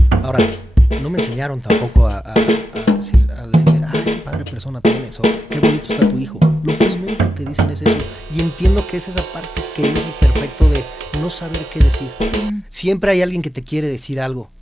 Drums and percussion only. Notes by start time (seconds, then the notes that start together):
0.11 floor tom
0.38 snare
0.52 hi-hat pedal
0.77 kick
0.91 snare
1.17 snare
1.31 hi-hat pedal
1.70 snare
1.96 kick
2.09 hi-hat pedal
2.36 snare
2.48 snare
2.74 snare
2.87 hi-hat pedal, high tom
3.14 kick
3.54 mid tom
3.66 hi-hat pedal, mid tom
3.93 snare
4.06 snare
4.33 floor tom
4.46 hi-hat pedal
4.85 snare
5.24 snare, hi-hat pedal
5.50 snare
5.63 snare
5.89 snare
6.01 hi-hat pedal, high tom
6.41 mid tom
6.67 snare
6.80 snare, hi-hat pedal
7.07 snare
7.19 floor tom
7.46 floor tom
7.58 floor tom, hi-hat pedal
7.86 snare
7.99 kick, ride
8.38 kick, hi-hat pedal, ride
8.65 kick, ride
8.78 kick, ride
9.17 kick, hi-hat pedal, ride
9.44 ride
9.56 kick, ride
9.83 snare
9.95 kick, snare, hi-hat pedal, ride
10.22 kick, ride
10.35 kick, snare, ride
10.61 kick
10.75 kick, hi-hat pedal, ride
11.00 ride
11.13 kick, ride
11.54 kick, hi-hat pedal, ride
11.80 kick, ride
11.93 kick, ride
12.20 snare
12.33 kick, snare, hi-hat pedal, ride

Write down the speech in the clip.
Ahora, no me enseñaron tampoco a, a- a decir, a decirle, ay, qué padre persona tienes, o qué bonito está tu hijo. Lo primero que te dicen es eso, y entiendo que es esa parte que dices perfecto de no saber qué decir. Siempre hay alguien que te quiere decir algo.